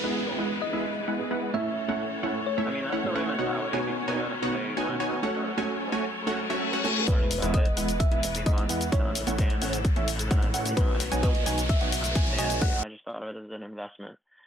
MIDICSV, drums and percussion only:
0, 0, Header, 1, 2, 480
1, 0, Start_track
1, 0, Key_signature, 4, "major"
1, 0, Tempo, 461538
1, 1602, Time_signature, 4, 2, 24, 8
1, 13346, End_track
2, 0, Start_track
2, 0, Title_t, "Drums"
2, 7361, Note_on_c, 9, 36, 106
2, 7361, Note_on_c, 9, 42, 78
2, 7368, Note_on_c, 9, 69, 31
2, 7465, Note_off_c, 9, 36, 0
2, 7465, Note_off_c, 9, 42, 0
2, 7472, Note_off_c, 9, 69, 0
2, 7600, Note_on_c, 9, 46, 105
2, 7607, Note_on_c, 9, 69, 76
2, 7704, Note_off_c, 9, 46, 0
2, 7711, Note_off_c, 9, 69, 0
2, 7721, Note_on_c, 9, 42, 53
2, 7728, Note_on_c, 9, 69, 45
2, 7825, Note_off_c, 9, 42, 0
2, 7832, Note_off_c, 9, 69, 0
2, 7840, Note_on_c, 9, 42, 81
2, 7841, Note_on_c, 9, 36, 114
2, 7847, Note_on_c, 9, 69, 33
2, 7944, Note_off_c, 9, 42, 0
2, 7945, Note_off_c, 9, 36, 0
2, 7951, Note_off_c, 9, 69, 0
2, 7960, Note_on_c, 9, 42, 38
2, 8064, Note_off_c, 9, 42, 0
2, 8080, Note_on_c, 9, 46, 88
2, 8087, Note_on_c, 9, 69, 72
2, 8184, Note_off_c, 9, 46, 0
2, 8191, Note_off_c, 9, 69, 0
2, 8200, Note_on_c, 9, 42, 59
2, 8207, Note_on_c, 9, 69, 46
2, 8304, Note_off_c, 9, 42, 0
2, 8311, Note_off_c, 9, 69, 0
2, 8321, Note_on_c, 9, 36, 112
2, 8321, Note_on_c, 9, 42, 81
2, 8327, Note_on_c, 9, 69, 32
2, 8425, Note_off_c, 9, 36, 0
2, 8425, Note_off_c, 9, 42, 0
2, 8431, Note_off_c, 9, 69, 0
2, 8440, Note_on_c, 9, 42, 38
2, 8544, Note_off_c, 9, 42, 0
2, 8561, Note_on_c, 9, 46, 104
2, 8568, Note_on_c, 9, 69, 76
2, 8665, Note_off_c, 9, 46, 0
2, 8672, Note_off_c, 9, 69, 0
2, 8681, Note_on_c, 9, 42, 56
2, 8688, Note_on_c, 9, 69, 45
2, 8785, Note_off_c, 9, 42, 0
2, 8792, Note_off_c, 9, 69, 0
2, 8800, Note_on_c, 9, 36, 110
2, 8801, Note_on_c, 9, 42, 81
2, 8808, Note_on_c, 9, 69, 31
2, 8904, Note_off_c, 9, 36, 0
2, 8905, Note_off_c, 9, 42, 0
2, 8912, Note_off_c, 9, 69, 0
2, 8921, Note_on_c, 9, 42, 37
2, 9025, Note_off_c, 9, 42, 0
2, 9041, Note_on_c, 9, 46, 87
2, 9048, Note_on_c, 9, 69, 75
2, 9145, Note_off_c, 9, 46, 0
2, 9152, Note_off_c, 9, 69, 0
2, 9161, Note_on_c, 9, 42, 52
2, 9168, Note_on_c, 9, 69, 44
2, 9265, Note_off_c, 9, 42, 0
2, 9272, Note_off_c, 9, 69, 0
2, 9280, Note_on_c, 9, 36, 117
2, 9281, Note_on_c, 9, 42, 74
2, 9288, Note_on_c, 9, 69, 29
2, 9384, Note_off_c, 9, 36, 0
2, 9385, Note_off_c, 9, 42, 0
2, 9392, Note_off_c, 9, 69, 0
2, 9520, Note_on_c, 9, 46, 105
2, 9527, Note_on_c, 9, 69, 73
2, 9624, Note_off_c, 9, 46, 0
2, 9631, Note_off_c, 9, 69, 0
2, 9640, Note_on_c, 9, 42, 52
2, 9647, Note_on_c, 9, 69, 42
2, 9744, Note_off_c, 9, 42, 0
2, 9751, Note_off_c, 9, 69, 0
2, 9760, Note_on_c, 9, 36, 117
2, 9761, Note_on_c, 9, 42, 79
2, 9767, Note_on_c, 9, 69, 33
2, 9864, Note_off_c, 9, 36, 0
2, 9865, Note_off_c, 9, 42, 0
2, 9871, Note_off_c, 9, 69, 0
2, 9881, Note_on_c, 9, 42, 38
2, 9985, Note_off_c, 9, 42, 0
2, 10001, Note_on_c, 9, 46, 91
2, 10008, Note_on_c, 9, 69, 69
2, 10105, Note_off_c, 9, 46, 0
2, 10112, Note_off_c, 9, 69, 0
2, 10121, Note_on_c, 9, 42, 56
2, 10128, Note_on_c, 9, 69, 43
2, 10225, Note_off_c, 9, 42, 0
2, 10232, Note_off_c, 9, 69, 0
2, 10240, Note_on_c, 9, 36, 116
2, 10241, Note_on_c, 9, 42, 75
2, 10248, Note_on_c, 9, 69, 31
2, 10344, Note_off_c, 9, 36, 0
2, 10345, Note_off_c, 9, 42, 0
2, 10352, Note_off_c, 9, 69, 0
2, 10361, Note_on_c, 9, 42, 36
2, 10465, Note_off_c, 9, 42, 0
2, 10481, Note_on_c, 9, 46, 111
2, 10488, Note_on_c, 9, 69, 75
2, 10585, Note_off_c, 9, 46, 0
2, 10592, Note_off_c, 9, 69, 0
2, 10601, Note_on_c, 9, 42, 54
2, 10608, Note_on_c, 9, 69, 44
2, 10705, Note_off_c, 9, 42, 0
2, 10712, Note_off_c, 9, 69, 0
2, 10720, Note_on_c, 9, 36, 122
2, 10721, Note_on_c, 9, 42, 78
2, 10728, Note_on_c, 9, 69, 32
2, 10824, Note_off_c, 9, 36, 0
2, 10825, Note_off_c, 9, 42, 0
2, 10832, Note_off_c, 9, 69, 0
2, 10842, Note_on_c, 9, 42, 36
2, 10946, Note_off_c, 9, 42, 0
2, 10961, Note_on_c, 9, 46, 88
2, 10968, Note_on_c, 9, 69, 71
2, 11065, Note_off_c, 9, 46, 0
2, 11072, Note_off_c, 9, 69, 0
2, 11081, Note_on_c, 9, 42, 55
2, 11088, Note_on_c, 9, 69, 42
2, 11185, Note_off_c, 9, 42, 0
2, 11192, Note_off_c, 9, 69, 0
2, 11200, Note_on_c, 9, 36, 121
2, 11202, Note_on_c, 9, 42, 72
2, 11209, Note_on_c, 9, 69, 30
2, 11304, Note_off_c, 9, 36, 0
2, 11306, Note_off_c, 9, 42, 0
2, 11313, Note_off_c, 9, 69, 0
2, 11441, Note_on_c, 9, 46, 108
2, 11448, Note_on_c, 9, 69, 69
2, 11545, Note_off_c, 9, 46, 0
2, 11552, Note_off_c, 9, 69, 0
2, 11561, Note_on_c, 9, 42, 51
2, 11568, Note_on_c, 9, 69, 42
2, 11665, Note_off_c, 9, 42, 0
2, 11672, Note_off_c, 9, 69, 0
2, 11680, Note_on_c, 9, 36, 124
2, 11681, Note_on_c, 9, 42, 75
2, 11688, Note_on_c, 9, 69, 31
2, 11784, Note_off_c, 9, 36, 0
2, 11785, Note_off_c, 9, 42, 0
2, 11792, Note_off_c, 9, 69, 0
2, 11801, Note_on_c, 9, 42, 37
2, 11905, Note_off_c, 9, 42, 0
2, 11921, Note_on_c, 9, 46, 92
2, 11928, Note_on_c, 9, 69, 71
2, 12025, Note_off_c, 9, 46, 0
2, 12032, Note_off_c, 9, 69, 0
2, 12041, Note_on_c, 9, 42, 54
2, 12048, Note_on_c, 9, 69, 44
2, 12145, Note_off_c, 9, 42, 0
2, 12152, Note_off_c, 9, 69, 0
2, 12161, Note_on_c, 9, 36, 116
2, 12161, Note_on_c, 9, 42, 76
2, 12168, Note_on_c, 9, 69, 31
2, 12265, Note_off_c, 9, 36, 0
2, 12265, Note_off_c, 9, 42, 0
2, 12272, Note_off_c, 9, 69, 0
2, 12281, Note_on_c, 9, 42, 35
2, 12385, Note_off_c, 9, 42, 0
2, 12401, Note_on_c, 9, 46, 111
2, 12408, Note_on_c, 9, 69, 73
2, 12505, Note_off_c, 9, 46, 0
2, 12512, Note_off_c, 9, 69, 0
2, 12521, Note_on_c, 9, 42, 51
2, 12528, Note_on_c, 9, 69, 44
2, 12625, Note_off_c, 9, 42, 0
2, 12632, Note_off_c, 9, 69, 0
2, 12641, Note_on_c, 9, 36, 119
2, 12641, Note_on_c, 9, 42, 74
2, 12648, Note_on_c, 9, 69, 30
2, 12745, Note_off_c, 9, 36, 0
2, 12745, Note_off_c, 9, 42, 0
2, 12752, Note_off_c, 9, 69, 0
2, 12761, Note_on_c, 9, 42, 35
2, 12865, Note_off_c, 9, 42, 0
2, 12881, Note_on_c, 9, 46, 96
2, 12888, Note_on_c, 9, 69, 72
2, 12985, Note_off_c, 9, 46, 0
2, 12992, Note_off_c, 9, 69, 0
2, 13001, Note_on_c, 9, 42, 53
2, 13008, Note_on_c, 9, 69, 41
2, 13105, Note_off_c, 9, 42, 0
2, 13112, Note_off_c, 9, 69, 0
2, 13120, Note_on_c, 9, 42, 70
2, 13121, Note_on_c, 9, 36, 116
2, 13127, Note_on_c, 9, 69, 31
2, 13224, Note_off_c, 9, 42, 0
2, 13225, Note_off_c, 9, 36, 0
2, 13231, Note_off_c, 9, 69, 0
2, 13346, End_track
0, 0, End_of_file